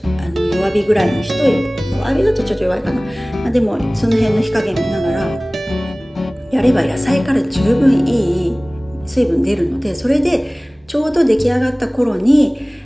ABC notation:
X:1
M:4/4
L:1/8
Q:"Swing" 1/4=128
K:D
V:1 name="Steel-string acoustic guitar"
z A c2 d c2 B- | B4- B z3 | z A2 c e3 d- | d6 z2 |
z8 | z8 |]
V:2 name="Steel-string acoustic guitar"
[D,F,A,CF] z [D,F,A,CF] z [D,F,A,CF] [A,CF] [D,F,A,CF] z | [G,B,EG] z [G,B,EG] z [G,B,EG] [B,EG] [G,B,EG] z | [C,E,A,CG] z [C,E,A,CG] z [C,E,A,CG] [A,CG] [C,E,A,CG] z | [D,F,A,CF] z [D,F,A,CF] z [D,F,A,CF] [A,CF] [D,F,A,CF] z |
[D,F,A,CF]8- | [D,F,A,CF]8 |]
V:3 name="Upright bass" clef=bass
D,,4 A,,,4 | G,,,4 D,,4 | A,,,4 E,,,4 | D,,4 A,,,4 |
D,,8- | D,,8 |]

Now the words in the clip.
あの弱火ぐらいにしとい弱火だとちょっと弱いかな、まあ、でもその辺の火加減見ながらやれば野菜から十分いい水分出るのでそれでちょうど出来上がった頃に